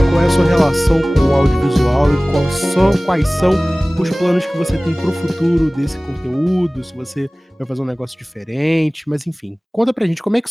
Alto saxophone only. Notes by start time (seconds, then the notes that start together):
0.01 A#4
1.19 F#4
1.78 F#4
2.08 G#4
2.37 A#4
3.25 D#5
4.13 C#5
4.71 A#4
5.89 F#4
6.34 D#5
6.77 C#5
7.65 C#5
7.94 D#5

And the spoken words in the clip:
Qual é a sua relação com o audiovisual e quais são, quais são os planos que você tem para o futuro desse conteúdo? Se você vai fazer um negócio diferente, mas enfim, conta pra gente como é que